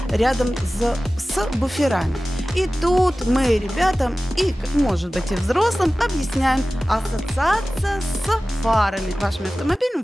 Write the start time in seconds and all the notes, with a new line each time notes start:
Already playing: C4 F4 F5
0.09 F1, kick, closed hi-hat
0.33 closed hi-hat, open hi-hat
0.47 F1, closed hi-hat
0.57 kick, snare, clap, closed hi-hat
0.71 D#1
0.81 closed hi-hat, open hi-hat
0.95 snare, closed hi-hat
1.05 kick, closed hi-hat
1.29 D#1, snare, closed hi-hat, open hi-hat
1.43 closed hi-hat
1.53 F2, kick, clap, closed hi-hat
1.68 snare
1.77 cross-stick, closed hi-hat, open hi-hat
1.91 cross-stick, closed hi-hat
2.01 F1, kick, snare, closed hi-hat
2.15 cross-stick, snare, closed hi-hat
2.25 closed hi-hat, open hi-hat
2.39 F1, closed hi-hat
2.49 kick, snare, clap, closed hi-hat
2.63 F1
2.73 closed hi-hat, open hi-hat
2.87 F1, closed hi-hat
2.97 G#1, kick, closed hi-hat, open hi-hat
3.11 closed hi-hat
3.21 F1, cross-stick, closed hi-hat, open hi-hat
3.35 closed hi-hat
3.45 kick, snare, clap, closed hi-hat
3.59 F1
3.68 cross-stick, snare, closed hi-hat, open hi-hat
3.83 closed hi-hat
3.93 F1 D#5, kick, closed hi-hat
4.17 closed hi-hat, open hi-hat
4.31 F1, closed hi-hat
4.41 kick, snare, clap, closed hi-hat
4.55 D#1
4.65 closed hi-hat, open hi-hat
4.79 snare, closed hi-hat
4.89 kick, closed hi-hat
5.13 D#1, snare, closed hi-hat, open hi-hat
5.27 closed hi-hat
5.37 F2, kick, snare, clap, closed hi-hat
5.50 snare
5.61 cross-stick, closed hi-hat, open hi-hat
5.75 cross-stick, snare, closed hi-hat
5.85 F1, kick, closed hi-hat
5.99 cross-stick
6.09 closed hi-hat, open hi-hat
6.23 F1, closed hi-hat
6.33 kick, snare, clap, closed hi-hat
6.47 F1
6.57 closed hi-hat, open hi-hat
6.71 F1, closed hi-hat
6.81 kick, closed hi-hat, open hi-hat
6.95 closed hi-hat
7.05 cross-stick, closed hi-hat, open hi-hat
7.19 G#1, closed hi-hat
7.29 D#1, kick, snare, clap, closed hi-hat
7.53 cross-stick, snare, closed hi-hat, open hi-hat
7.67 closed hi-hat
7.77 F1, kick, closed hi-hat
8.01 closed hi-hat, open hi-hat
8.15 F1, closed hi-hat
8.25 kick, snare, clap, closed hi-hat
8.39 D#1
8.49 closed hi-hat, open hi-hat
8.63 snare, closed hi-hat
8.73 kick, closed hi-hat
8.97 D#1, snare, closed hi-hat, open hi-hat
9.11 closed hi-hat
9.21 F2, kick, snare, clap, closed hi-hat
9.34 snare
9.45 cross-stick, snare, closed hi-hat, open hi-hat
9.59 cross-stick, snare, closed hi-hat
9.69 F1, kick, closed hi-hat